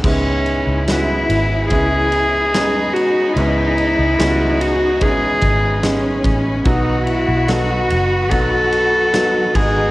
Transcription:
<<
  \new Staff \with { instrumentName = "String section" } { \time 4/4 \key cis \minor \tempo 4 = 72 << { b''1~ | b''1 | b''2.~ b''8 gis''8 | } \\ { <gis' cis'' gis''>1~ | <gis' cis'' gis''>1 | <fis' b' dis''>1 | } >> }
  \new Staff \with { instrumentName = "Cello" } { \time 4/4 \key cis \minor cis'4 e'4 gis'4. fis'8 | e'4. fis'8 gis'4. r8 | dis'8 e'8 fis'4 a'4. gis'8 | }
  \new Staff \with { instrumentName = "Cello section" } { \time 4/4 \key cis \minor e'2. dis'4~ | dis'2. cis'4 | fis'2.~ fis'8 dis'8 | }
  \new Staff \with { instrumentName = "Upright piano" } { \time 4/4 \key cis \minor << { <gis b cis' e'>4 <gis b cis' fis'>4 <gis b cis' e'>4 <gis b cis' dis'>4 | <e gis b cis'>4 <gis b cis' eis' fis'>4 <e gis b cis'>4 <gis b cis' dis'>4 | <fis b fis' dis''>4 <fis b dis' a'>4 <fis b dis' fis'>4 <fis b dis' fis'>8 <gis b dis' fis'>8 | } \\ { gis,4. r2 r8 | gis,4. r2 r8 | r1 | } >> }
  \new Staff \with { instrumentName = "Fingered electric bass" } { \clef bass \time 4/4 \key cis \minor cis,8. cis,8. gis,,8 cis,4. r8 | cis,8. cis,16 cis,4. gis,,4 a,,8 | b,,8. b,,8. fis,,8 b,,4. gis,,8 | }
  \new DrumStaff \with { instrumentName = "Drums" } \drummode { \time 4/4 <cymc bd>8 cymr8 <cymr sn>8 cymr8 <bd cymr>8 cymr8 <cymr sn>8 cymr8 | cymr8 cymr8 <cymr sn>8 cymr8 <bd cymr>8 <bd cymr>8 <cymr sn>8 <bd cymr>8 | <bd cymr>8 cymr8 <cymr sn>8 cymr8 <bd cymr>8 cymr8 <cymr sn>8 <cymc bd>8 | }
>>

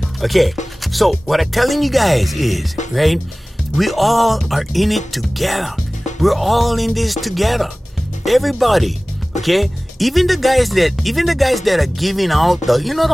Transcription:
<<
  \new Staff \with { instrumentName = "Fingered electric bass" } { \clef bass \time 4/4 \key g \dorian \tempo 4 = 110 c,8 c,16 r8. bes,,8 r8 a,,8 r16 c,16 e,16 c,16 | d,8 d,16 r8. f,8 r8 d,8 r16 d16 r16 c,16 | d,8 d,16 r8. c,8 r8 a,,8 r16 d,16 g,,16 f,,16 | g,,8 g,,16 r8. a,,8 r8 g,,8 r16 g,16 r16 f,,16 |
g,,8 g,,16 r8. f,,8 r8 f,,8 r16 a,,16 b,,16 c,16 | d,8 d,16 r8. f,8 r8 d,8 r16 d16 r16 c,16 | }
  \new DrumStaff \with { instrumentName = "Drums" } \drummode { \time 4/4 <hh bd>16 hh16 hh16 <hh bd>16 sn16 hh16 <hh bd>16 hh16 <hh bd>16 hh16 <hh bd>16 <hh sn>16 sn16 hh16 hho16 hh16 | <cymc bd>16 hh16 hh16 <hh bd>16 sn16 hh16 <hh bd>16 hh16 hh16 hh16 <hh bd>16 <hh sn>16 sn16 hh16 hho16 hh16 | <hh bd>16 hh16 hh16 <hh bd>16 sn16 hh16 <hh bd>16 hh16 hh16 hh16 <hh bd>16 <hh sn>16 sn16 <hh bd>16 hho16 hh16 | <hh bd>16 hh16 hh16 <hh bd>16 sn16 hh16 <hh bd>16 hh16 hh16 hh16 <hh bd>16 <hh sn>16 sn16 hh16 hho16 hh16 |
<hh bd>16 hh16 hh16 <hh bd>16 sn16 hh16 <hh bd>16 hh16 hh16 hh16 <hh bd>16 <hh sn>16 sn16 <hh bd>16 hho16 hh16 | <hh bd>16 hh16 hh16 <hh bd>16 sn16 hh16 <hh bd>16 hh16 hh16 hh16 <hh bd>16 <hh sn>16 sn16 hh16 hho16 hh16 | }
>>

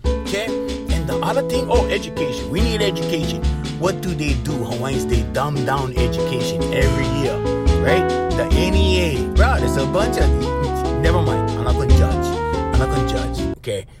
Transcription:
<<
  \new Staff \with { instrumentName = "Flugelhorn" } { \time 4/4 \key a \major \tempo 4 = 142 r1 | r1 | r1 | r1 |
e'4 gis'4 gis'8 fis'4 e'8 | dis'4. r4 e'4 fis'8 | gis'8 b'8 fis'8 gis'4 a'8 gis'8 gis'8 | g'8 f'8 ais'8 a'8 g'4. r8 | }
  \new Staff \with { instrumentName = "Nylon-string guitar" } { \time 4/4 \key a \major << { <cis' gis' b'>4 <cis' gis' b'>4 r8 <cis' gis' b'>4 <cis' gis' b'>8 | <cis' gis' b'>8 r8 <cis' gis' b'>4 r8 <cis' gis' b'>4 <a b f'>8~ | <a b f'>4 <a b f'>4. <a b f'>4 <a d' fis'>8~ | <a d' fis'>4 <a d' fis'>8 r8 <d' gis' b'>8 <d' gis' b'>4 <cis' gis' b'>8~ |
<cis' gis' b'>4 r8 <cis' gis' b'>4 <cis' gis' b'>4. | <a cis' fis'>4. <gis c' fis'>4 <gis c' fis'>4 <b e' gis'>8~ | <b e' gis'>4. <b e' gis'>4 <b e' gis'>4. | <cis' g' bis'>4 r8 <cis' g' bis'>4 <cis' g' bis'>4 <fis cis' e'>8 | } \\ { a2 e2 | a2 e2 | d2 a,2 | b,2 e2 |
a2 e2 | dis2 d2 | cis2 gis,2 | dis2 ais,2 | } >> }
  \new Staff \with { instrumentName = "Upright bass" } { \clef bass \time 4/4 \key a \major r1 | r1 | r1 | r1 |
a,,8 a,,4. e,4. a,,16 r16 | dis,8 dis,4. d,4. c,16 r16 | cis,8 cis,4. gis,,4. d,16 r16 | dis,8 dis,4. ais,,4. dis,16 r16 | }
  \new DrumStaff \with { instrumentName = "Drums" } \drummode { \time 4/4 <bd sn>8 <ss sn>8 sn8 <bd sn>8 <bd ss sn>8 sn8 sn8 <bd sn>8 | <bd ss sn>8 sn8 sn8 <bd sn>8 <bd ss sn>8 sn8 <ss sn>8 <bd sn>8 | <bd sn>8 <ss sn>8 sn8 <bd sn>8 <bd ss sn>8 sn8 sn8 <bd sn>8 | <bd ss sn>8 sn8 sn8 <bd sn>8 <bd ss sn>8 sn8 <ss sn>8 <bd sn>8 |
<cymc bd sn>8 <ss sn>8 sn8 <bd sn>8 <bd ss sn>8 sn8 sn8 <bd sn>8 | <bd ss sn>8 sn8 sn8 <bd sn>8 <bd ss sn>8 sn8 <ss sn>8 <bd sn>8 | <bd sn>8 <ss sn>8 sn8 <bd sn>8 <bd ss sn>8 sn8 sn8 <bd sn>8 | <bd ss sn>8 sn8 sn8 <bd sn>8 <bd ss sn>8 sn8 <ss sn>8 <bd sn>8 | }
>>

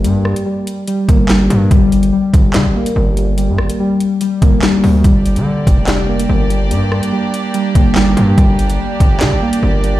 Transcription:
<<
  \new Staff \with { instrumentName = "String section" } { \time 4/4 \key g \minor \tempo 4 = 144 << { r1 | r1 | r1 | d''1~ |
d''1 | d''1 | } \\ { r1 | r1 | r1 | <bes d' g'>1~ |
<bes d' g'>1~ | <bes d' g'>1 | } >> }
  \new Staff \with { instrumentName = "Synth keys" } { \clef bass \time 4/4 \key g \minor <g bes>4 g4 g8 bes8 g8 g8 | g4 g4 g8 bes8 g8 g8 | g4 g4 g8 bes8 g8 g8 | g4 g4 g8 bes8 g8 g8 |
g4 g4 g8 bes8 g8 g8 | g4 g4 g8 bes8 g8 g8 | }
  \new Staff \with { instrumentName = "808-style bass" } { \clef bass \time 4/4 \key g \minor g,8. r4. r16 g,,4 g,8 | g,,4 r8 g,,8 d16 g,,16 r8 g,,4~ | g,,16 g,16 g,,16 r4. r16 g,,8 r8 d,8 | g,,8. d8. f,,4. g,,4 |
g,8. r4. r16 g,,4 g,8 | g,,4 r8 g,,8 d16 g,,16 r8 g,,4 | }
  \new DrumStaff \with { instrumentName = "Drums" } \drummode { \time 4/4 hh8 ss16 hh16 r8 hh8 hh8 <hh bd>8 <hc sn>8 hh8 | <hh bd>8 hh16 hh16 r8 <hh bd>8 <hc hh sn>8. hh16 r8 hh8 | hh8 ss16 hh16 r8 hh8 hh8 <hh bd>8 <hc sn>8 hho8 | <hh bd>8 hh16 hh16 r8 <hh bd>8 <hc hh sn>8. hh16 r8 hh8 |
hh8 ss16 hh16 r8 hh8 hh8 <hh bd>8 <hc sn>8 hh8 | <hh bd>8 hh16 hh16 r8 <hh bd>8 <hc hh sn>8. hh16 r8 hh8 | }
>>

